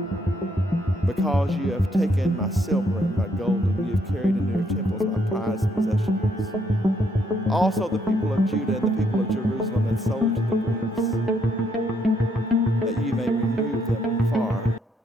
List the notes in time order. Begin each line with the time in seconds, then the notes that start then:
0.11 G2
0.26 G2
0.41 G3
0.57 G2
0.72 F3
0.87 G2
1.02 G2
1.18 G3
1.33 G2
1.49 F3
1.64 G2
1.79 G2
1.95 G3
2.10 G2
2.25 F3
2.40 G2
2.56 G2
2.71 G3
2.86 G2
3.01 F3
3.17 G2
3.32 G2
3.47 G3
3.63 G2
3.78 F3
3.93 G2
4.09 G2
4.24 G3
4.39 G2
4.54 F3
4.70 G2
4.85 G2
5.00 A3
5.16 A2
5.31 G3
5.46 A2
5.62 A2
5.77 A3
5.92 A2
6.08 G3
6.23 A2
6.39 A2
6.54 A3
6.69 A2
6.84 G3
7.00 A2
7.15 A2
7.30 A3
7.46 A2
7.61 G3
7.76 A2
7.92 A2
8.07 A3
8.22 A2
8.37 G3
8.52 A2
8.68 A2
8.83 A3
8.99 A2
9.14 G3
9.29 A2
9.44 A2
9.60 A3
9.76 A2
9.91 A#2
10.06 A#2
10.21 A#3
10.36 A#2
10.52 A3
10.67 A#2
10.82 A#2
10.97 A#3
11.13 A#2
11.28 A3
11.43 A#2
11.58 A#2
11.74 A#3
11.89 A#2
12.05 A3
12.20 A#2
12.35 A#2
12.51 A#3
12.66 A#2
12.81 A3
12.97 A#2
13.12 A#2
13.27 A#3
13.43 A#2
13.58 A3
13.73 A#2
13.89 A#2
14.04 A#3
14.19 A#2
14.35 A3
14.50 A#2
14.65 A#2